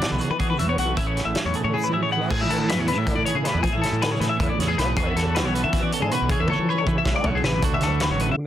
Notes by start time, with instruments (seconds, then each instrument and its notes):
Already playing: clean electric guitar E3 F#4 D5
0.01 clean electric guitar B3 D4, snare, closed hi-hat
0.11 fingered electric bass B1, clean electric guitar B4
0.20 clean electric guitar F#4 G#4, closed hi-hat
0.30 fingered electric bass E3, clean electric guitar B4
0.39 clean electric guitar F#4 G#4, kick, closed hi-hat
0.50 clean electric guitar B4
0.59 fingered electric bass E2, clean electric guitar B2 F#4 E5, closed hi-hat
0.69 clean electric guitar C#5
0.78 fingered electric bass B1, clean electric guitar F#4 F#5, closed hi-hat
0.97 clean electric guitar A2 E3 C#4 E4 G#4 E5, kick, closed hi-hat
1.07 clean electric guitar C#5
1.17 clean electric guitar E4, snare, closed hi-hat
1.25 fingered electric bass A1, clean electric guitar E5
1.35 clean electric guitar E3 C#4, snare, closed hi-hat
1.45 fingered electric bass E2, clean electric guitar C#5
1.54 clean electric guitar G#4 A4, closed hi-hat
1.64 fingered electric bass A2, clean electric guitar C#5
1.74 clean electric guitar E4 G#4
1.84 clean electric guitar B4
1.92 clean electric guitar A2 G#4 E5
2.03 clean electric guitar C#5
2.12 clean electric guitar E4 F#5
2.30 clean electric guitar A2 G#4, fingered electric bass A2, kick, crash
2.41 clean electric guitar E5
2.49 fingered electric bass A2, clean electric guitar E4 A4, closed hi-hat
2.69 clean electric guitar G#4 B4, snare, closed hi-hat
2.78 fingered electric bass E2, clean electric guitar C#5
2.87 clean electric guitar E3 B4, closed hi-hat
2.98 fingered electric bass A2, clean electric guitar E5
3.07 clean electric guitar E4, kick, closed hi-hat
3.15 fingered electric bass A2, clean electric guitar D5
3.25 clean electric guitar G#4 C#5, closed hi-hat
3.35 fingered electric bass C#3, clean electric guitar G#4
3.45 clean electric guitar A2 E4 B4, snare, closed hi-hat
3.54 fingered electric bass E2
3.63 clean electric guitar A2 G#4, kick, closed hi-hat
3.73 fingered electric bass A2, clean electric guitar E5
3.82 clean electric guitar E4 A4, snare, closed hi-hat
3.92 fingered electric bass A2
4.02 clean electric guitar G#4 B4, snare, closed hi-hat
4.12 clean electric guitar C#5
4.20 fingered electric bass A2, clean electric guitar E3 B4, snare, closed hi-hat
4.29 clean electric guitar E5
4.39 fingered electric bass E2, clean electric guitar E4, kick, closed hi-hat
4.49 clean electric guitar D5
4.59 fingered electric bass E2, clean electric guitar G#4 C#5, snare, closed hi-hat
4.68 clean electric guitar G#4
4.77 fingered electric bass B1, clean electric guitar A2 E4 B4, snare, closed hi-hat
4.97 fingered electric bass E2, clean electric guitar E3 B3 C#4 F#4 G#4, kick, closed hi-hat
5.07 clean electric guitar E5
5.15 fingered electric bass E2, clean electric guitar F#4 A4, snare, closed hi-hat
5.35 clean electric guitar F#4 B4, snare, closed hi-hat
5.44 fingered electric bass B1, clean electric guitar C#5
5.54 clean electric guitar B3 B4, closed hi-hat
5.64 fingered electric bass E3, clean electric guitar E5
5.73 clean electric guitar F#4, kick, snare, closed hi-hat
5.82 fingered electric bass E3, clean electric guitar D5
5.92 clean electric guitar A4 C#5, closed hi-hat
6.01 fingered electric bass G#2, clean electric guitar G#4
6.11 clean electric guitar B2 F#4 B4, closed hi-hat
6.21 fingered electric bass B1
6.29 clean electric guitar E3 G#4 C#5, kick, closed hi-hat
6.40 fingered electric bass E2, clean electric guitar E5
6.48 clean electric guitar A4 C#5, high tom
6.59 fingered electric bass E3
6.69 clean electric guitar B4 C#5
6.78 clean electric guitar C#5
6.87 fingered electric bass E3, clean electric guitar E4 B4, kick
6.98 clean electric guitar E5
7.05 fingered electric bass B1, clean electric guitar G#3, kick, snare
7.16 clean electric guitar D5
7.24 fingered electric bass B1, clean electric guitar F#3 C#5, floor tom
7.35 clean electric guitar G#4
7.44 fingered electric bass A1, clean electric guitar E3 B4, snare
7.62 fingered electric bass D2, clean electric guitar D3 F#4 A4, kick, closed hi-hat
7.74 clean electric guitar E5
7.81 fingered electric bass D2, clean electric guitar E4 A4, snare, closed hi-hat
8.00 clean electric guitar F#4 B4, snare, closed hi-hat
8.10 fingered electric bass A1, clean electric guitar C#5
8.19 clean electric guitar F#3 B4, closed hi-hat
8.29 fingered electric bass D3, clean electric guitar E5